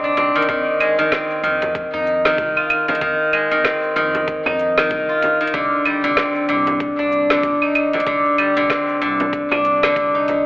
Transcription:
Already playing: C2 D3 C4
0.04 D4, shaker
0.17 C4, closed hi-hat, frame drum, shaker
0.35 D#3, closed hi-hat, shaker
0.42 closed hi-hat
0.49 F2 D#3, kick, closed hi-hat, shaker
0.80 G#3, closed hi-hat, claves, shaker
0.99 F2 D#3, closed hi-hat, shaker
1.12 C4, kick, snare, closed hi-hat, shaker
1.31 shaker
1.43 F2 D#3, closed hi-hat, shaker
1.62 closed hi-hat, frame drum, shaker
1.75 kick, closed hi-hat, shaker
1.94 F2 D#4, shaker
2.07 shaker
2.25 D#3, snare, closed hi-hat, shaker
2.38 C2, kick, closed hi-hat, shaker
2.56 F4, claves, shaker
2.70 closed hi-hat, claves, shaker
2.88 D#3, closed hi-hat, frame drum, shaker
2.95 closed hi-hat
3.01 F2 D#3, kick, closed hi-hat, shaker
3.33 G#3, closed hi-hat, claves, shaker
3.51 F2 D#3, closed hi-hat, shaker
3.64 C4, kick, snare, closed hi-hat, shaker
3.83 shaker
3.96 F2 D#3, closed hi-hat, shaker
4.15 closed hi-hat, frame drum, shaker
4.28 kick, closed hi-hat, shaker
4.46 F2 D#4, frame drum, claves, shaker
4.59 shaker
4.78 D#3, snare, closed hi-hat, claves, shaker
4.91 C2, kick, closed hi-hat, shaker
5.09 F4, shaker
5.22 closed hi-hat, frame drum, shaker
5.41 D#3, closed hi-hat, shaker
5.47 closed hi-hat
5.54 C2 D3, kick, closed hi-hat, shaker
5.85 G3, closed hi-hat, claves, shaker
6.04 C2 D3, closed hi-hat, shaker
6.17 C4, kick, snare, closed hi-hat
6.35 shaker
6.49 C2 D3, closed hi-hat, shaker
6.67 closed hi-hat, frame drum, shaker
6.80 kick, closed hi-hat, shaker
6.99 C2 D4, shaker
7.12 shaker
7.30 D3, snare, closed hi-hat, shaker
7.43 G1, kick, closed hi-hat, shaker
7.62 D#4, claves, shaker
7.75 closed hi-hat, claves, shaker
7.93 D3, closed hi-hat, frame drum, shaker
8.00 closed hi-hat
8.07 C2 D3, kick, closed hi-hat, shaker
8.25 shaker
8.38 G3, closed hi-hat, claves, shaker
8.57 C2 D3, closed hi-hat, shaker
8.70 C4, kick, snare, closed hi-hat, shaker
8.89 shaker
9.02 C2 D3, closed hi-hat, shaker
9.20 closed hi-hat, frame drum, shaker
9.33 kick, closed hi-hat, shaker
9.51 C2 D4, frame drum, claves, shaker
9.65 closed hi-hat, shaker
9.83 D3, snare, closed hi-hat, claves, shaker
9.96 C2, kick, closed hi-hat, shaker
10.15 D#4, shaker
10.28 closed hi-hat, frame drum, shaker

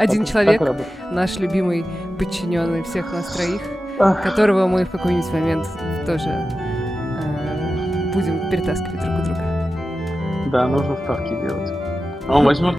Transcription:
0.20 B3 F#5
0.41 C#4
0.59 D4
0.99 B3 E5
1.19 A3
1.40 G3 D5
1.59 F#3
1.79 E3 C#5
1.98 F#3
2.18 G3 B4
2.38 A3
2.57 A#3 C#5
2.77 B3
2.98 C#4
3.38 E4
3.58 D4
3.78 C#4
4.17 B3 D5
4.57 E5
4.97 E2 E3 B4 G5
5.18 F#2 F#3
5.37 G2 G3 E5
5.76 E2 E3 A4 F#5
5.96 D2 D3
6.17 C2 C3 G4 G5
6.38 B1 B2
6.57 A1 A2 F#4 A5
6.76 B1 B2
6.96 C2 C3 E4
7.17 D2 D3
7.36 D#2 D#3 F#4 F#5
7.45 G5
7.53 E2 E3 F#5
7.60 G5
7.68 F#5
7.76 F#2 F#3 G5
7.85 F#5
7.92 G5
7.99 F#5
8.08 G5
8.15 A3 F#5
8.24 G5
8.31 F#5
8.36 G2 G3
8.40 G5
8.49 F#5
8.56 F#2 F#3
8.97 E2 E3 G4 E5
9.37 A4
9.76 E2 E3 G4 C5
9.98 A4
10.18 G2 G3 B4
10.58 F2 F3 A4 D5
10.78 G4
10.99 D2 D3 F4
11.19 E4
11.39 G2 G3 D4
11.59 E4
11.80 F2 F3 F4
12.01 G4
12.21 C2 C3 E4 C5
12.40 D4
12.59 E4

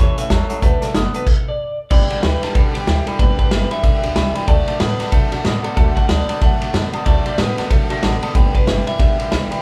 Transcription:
Already playing: A2
0.00 E2 A2 E3 G3 A3 C#4 A4 C#5 E5 A5
0.17 A2 E3 G3 A3 C#4 A4 C#5 E5 F#5, muted upright bass stroke, closed hi-hat
0.29 E2 A2 F#3 G3 A3 A4 C#5 E5 A5, kick, snare, closed hi-hat
0.48 A2 F#3 G3 A3 C#4 A4 C#5 E5 A5, muted upright bass stroke, closed hi-hat
0.61 D2 D3 F#3 A3 F#4 A4 B4 D5 F#5 A5, kick, closed hi-hat
0.80 D3 A3 F#4 A4 D5 F#5 A5, muted upright bass stroke, snare, closed hi-hat
0.93 F#1 D3 F#3 A3 B3 F#4 A4 D5 A5, snare, closed hi-hat
1.13 D3 A3 B3 F#4 A4 B4 D5 F#5 A5, muted upright bass stroke, closed hi-hat
1.27 A4, kick, crash
1.48 D5
1.90 G1 G2 D3 G3 B3 D4 G4 D5 G5 B5, kick, crash
2.10 G2 D3 G3 B3 D4 G4 D5 B5, ride
2.23 D2 G2 E3 G3 B3 D4 G4 B4 D5 G5 B5, snare, ride
2.42 G2 E3 G3 B3 D4 G4 D5 G5 A5, muted upright bass stroke, snare, ride
2.55 E2 G2 D3 G3 B3 D4 G4 A4 D5 G5 B5, kick, ride
2.74 E2 G2 D3 G3 B3 D4 G4 D5 B5, ride
2.87 D2 G2 E3 D4 D5 G5, snare, ride
3.06 G2 E3 G3 B3 D4 G4 A4 D5 G5 B5, muted upright bass stroke, ride
3.19 G1 G2 D3 G3 B3 D4 G4 B4 D5 G5 B5, kick, ride
3.38 G2 D3 G3 B3 D4 G4 B4 D5 G5 B5, muted upright bass stroke, kick, ride
3.51 G1 G2 E3 G3 B3 D4 G4 D5 G5 B5, snare, ride
3.70 G2 E3 G3 B3 D4 G4 D5 E5 G5 B5, muted upright bass stroke, ride
3.83 B1 G2 D3 G3 B3 D4 G4 D5 G5, kick, ride
4.03 D2 G2 D3 G3 B3 D4 G4 D5 G5 B5, ride
4.15 C2 G2 E3 G3 D4 G4 D5 G5 B5, snare, ride
4.34 G2 E3 B3 D4 G4 D5 G5 B5, muted upright bass stroke, ride
4.38 G3
4.47 D2 D3 F#3 A3 D4 F#4 D5 F#5 A5, kick, ride
4.66 D3 A3 D4 F#4 D5 A5, muted upright bass stroke, ride
4.70 A3
4.79 A2 D3 F#3 A3 B3 D4 B4 D5 F#5 A5, snare, ride
4.99 D3 A3 B3 D4 F#4 D5 F#5 A5, muted upright bass stroke, snare, ride
5.12 C3 D3 F#3 A3 D4 F#4 A4 D5 F#5 A5, kick, ride
5.32 B2 D3 A3 D4 F#4 D5 F#5 A5, ride
5.44 A2 D3 F#3 A3 B3 D4 D5 A5, snare, ride
5.48 F#4
5.63 D3 B3 D4 A4 D5 F#5 A5, muted upright bass stroke, ride
5.67 A3
5.76 D2 D3 F#3 A3 D4 F#4 A4 D5 F#5 A5, kick, ride
5.96 D3 A3 D4 F#4 D5 F#5 A5, kick, ride
6.08 D2 D3 F#3 A3 B3 F#4 D5 A5, snare, ride
6.28 D3 A3 B3 D4 F#4 D5 F#5 A5, muted upright bass stroke, ride
6.41 F#2 D3 F#3 A3 D4 F#4 D5 F#5 A5, kick, ride
6.60 A2 D3 A3 D4 F#4 D5 A5, ride
6.74 F#2 D3 F#3 A3 B3 D4 F#4 D5 A5, snare, ride
6.93 D3 A3 B3 D4 F#4 D5 F#5 A5, muted upright bass stroke, ride
7.05 D2 D3 F#3 A3 D4 F#4 D5 F#5 A5, kick, ride
7.26 D3 A3 D4 F#4 D5 F#5 A5, muted upright bass stroke, ride
7.32 D5
7.38 A2 D3 F#3 A3 B3 D4 F#4 B4 D5 A5, snare, ride
7.58 D3 A3 B3 D4 F#4 D5 F#5 A5, muted upright bass stroke, snare, ride
7.70 C3 D3 F#3 A3 D4 F#4 A4, kick, ride
7.89 B2 D3 A3 D4 F#4 D5 F#5 A5, ride
8.02 A1 D3 F#3 A3 B3 D4 F#4 D5 F#5 A5, snare, ride
8.21 D3 A3 B3 D4 F#4 A4 D5 F#5 A5, muted upright bass stroke, ride
8.34 G1 G2 D3 G3 B3 D4 G4 B4 D5 G5 B5, kick, ride
8.53 G2 D3 G3 B3 D4 G4 B4 G5 B5, kick, ride
8.66 G1 G2 E3 G3 B3 D4 G4 G5, snare, ride
8.86 G2 E3 G3 B3 D4 G4 D5 E5 G5 B5, muted upright bass stroke, ride
8.98 B1 G2 D3 G3 B3 D4 G4 D5 G5 B5, kick, ride
9.18 D2 G2 D3 G3 B3 D4 G4 D5 G5 B5, ride
9.31 B1 G2 E3 G3 B3 D4 G4 D5 G5 B5, snare, ride
9.50 G2 E3 G3 B3 D4 G4 D5 G5 B5, muted upright bass stroke, ride

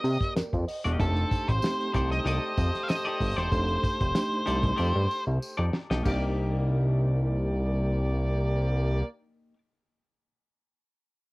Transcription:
Already playing: A#3 G4 D5 D#5
0.04 C3 G4, closed hi-hat, tambourine
0.21 kick, snare, closed hi-hat
0.36 F2 A#4, snare, tambourine
0.53 F2 C5, kick, closed hi-hat
0.68 D#5, open hi-hat, tambourine
0.85 E1 A#3 D#4 G4 D#5, snare, closed hi-hat
0.99 F1 A3 D4 D#4 G4 A4 C5, kick, closed hi-hat, tambourine
1.16 closed hi-hat
1.31 kick, closed hi-hat, tambourine
1.48 A1 C5, kick, closed hi-hat
1.62 A3 C4 D#4 G4, snare, tambourine
1.81 closed hi-hat
1.94 C2 D#4 G4 A4 C5 D5, kick, closed hi-hat, tambourine
2.12 D#5, snare, closed hi-hat
2.25 C2 D#4 G4 A4 D5, closed hi-hat, tambourine
2.58 F2, kick, closed hi-hat, tambourine
2.75 snare, closed hi-hat
2.83 F5
2.88 D#5, snare, tambourine
3.05 D#4 G4 A4 D5, closed hi-hat
3.20 G1, kick, open hi-hat, tambourine
3.36 E1 D#4 G4 A4 C5 D5, snare, closed hi-hat
3.51 F1 A3 D4 D#4 A4, kick, closed hi-hat, tambourine
3.68 closed hi-hat
3.83 kick, closed hi-hat, tambourine
4.01 F1, kick, closed hi-hat
4.15 A3 D4 D#4 G4, snare, tambourine
4.32 closed hi-hat
4.46 C2 D#4 G4 A4 D5, closed hi-hat, tambourine
4.63 kick, snare, closed hi-hat
4.76 F2 D#4 G4 A4 D5, tambourine
4.95 G2
5.11 tambourine
5.27 C2
5.42 tambourine
5.57 F2 D#4 G4 A4 D5
5.73 snare
5.90 B1 D#4 G4 A4 D#5, snare
6.02 C2 A#3 D4 D#4 G4 D5, kick, crash, tambourine
6.06 G4 D5

